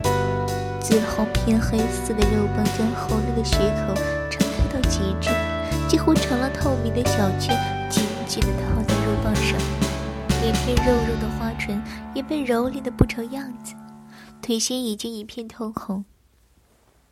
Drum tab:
CC |----------------|----------------|----------------|x---------------|
HH |x-x-x-x-x-x-x-x-|x-x-x-x-x-x-x-x-|x-x-x-x---------|----------------|
SD |----o-------o---|----o-------o---|----o---o-ooo-oo|----------------|
FT |----------------|----------------|----------------|o---------------|
BD |------o---o-----|o-----o---------|------o---------|o---------------|